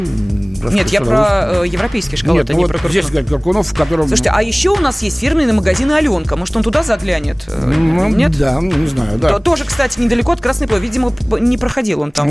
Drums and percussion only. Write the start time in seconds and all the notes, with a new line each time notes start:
0.05 open hi-hat, shaker
0.17 closed hi-hat, shaker
0.30 kick, closed hi-hat, shaker
0.42 closed hi-hat, shaker
0.54 open hi-hat, shaker
0.67 closed hi-hat, shaker
0.79 kick, clap, closed hi-hat, shaker
0.92 closed hi-hat, shaker
1.04 open hi-hat, shaker
1.17 closed hi-hat, shaker
1.29 kick, closed hi-hat, shaker
1.41 closed hi-hat, shaker
1.53 kick, clap, open hi-hat, shaker
1.66 closed hi-hat, shaker
1.78 kick, clap, closed hi-hat, shaker
1.92 shaker
2.03 open hi-hat, high tom, shaker
2.16 closed hi-hat, mid tom, shaker
2.28 kick, closed hi-hat, shaker
2.41 shaker
2.53 open hi-hat, shaker
2.65 closed hi-hat, shaker
2.77 kick, clap, closed hi-hat, shaker
2.91 shaker
3.02 open hi-hat, shaker
3.15 closed hi-hat, shaker
3.27 kick, closed hi-hat, shaker
3.41 shaker
3.52 open hi-hat, shaker
3.65 closed hi-hat, shaker
3.76 kick, clap, closed hi-hat, shaker
3.90 shaker
4.02 open hi-hat, shaker
4.14 closed hi-hat, shaker
4.26 kick, closed hi-hat, shaker
4.40 shaker
4.51 open hi-hat, shaker
4.64 closed hi-hat, shaker
4.76 kick, clap, closed hi-hat, shaker
4.89 shaker
5.01 open hi-hat, shaker
5.13 closed hi-hat, shaker
5.26 kick, closed hi-hat, shaker
5.39 shaker
5.50 open hi-hat, shaker
5.63 closed hi-hat, shaker
5.75 kick, clap, closed hi-hat, shaker
5.88 shaker
6.00 open hi-hat, shaker
6.13 closed hi-hat, shaker
6.25 kick, closed hi-hat, shaker
6.38 shaker
6.49 open hi-hat, shaker
6.62 closed hi-hat, shaker
6.74 kick, clap, closed hi-hat, shaker
6.88 shaker
6.99 open hi-hat, shaker
7.12 closed hi-hat, shaker
7.24 kick, closed hi-hat, shaker
7.37 shaker
7.49 open hi-hat, shaker
7.61 closed hi-hat, shaker
7.73 kick, clap, closed hi-hat, shaker
7.87 shaker
7.98 open hi-hat, shaker
8.11 closed hi-hat, shaker
8.23 kick, closed hi-hat, shaker
8.36 shaker
8.48 open hi-hat, shaker
8.60 closed hi-hat, shaker
8.72 kick, clap, closed hi-hat, shaker
8.86 shaker
8.97 open hi-hat, shaker
9.10 closed hi-hat, shaker
9.22 kick, closed hi-hat, shaker
9.36 shaker
9.47 kick, open hi-hat, shaker
9.60 closed hi-hat, shaker
9.71 kick, clap, closed hi-hat, shaker
9.85 shaker
9.97 open hi-hat, shaker
10.09 closed hi-hat, shaker
10.21 kick, closed hi-hat, shaker
10.35 shaker
10.46 open hi-hat, shaker
10.59 closed hi-hat, shaker
10.71 kick, clap, closed hi-hat, shaker
10.84 shaker
10.96 open hi-hat, shaker
11.08 closed hi-hat, shaker
11.21 kick, closed hi-hat, shaker
11.34 shaker
11.45 open hi-hat, shaker
11.58 closed hi-hat, shaker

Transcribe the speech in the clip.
Нет, я про э, европейский шоколад, Нет, а ну, не вот про Каркунов. здесь, говорит, Каркунов, в котором... Слушайте, а еще у нас есть фирменный магазин Аленка. Может, он туда заглянет? Э, ну, Нет? Да, ну, не знаю, да. Тоже, кстати, недалеко от Красной площади. Видимо, не проходил он там.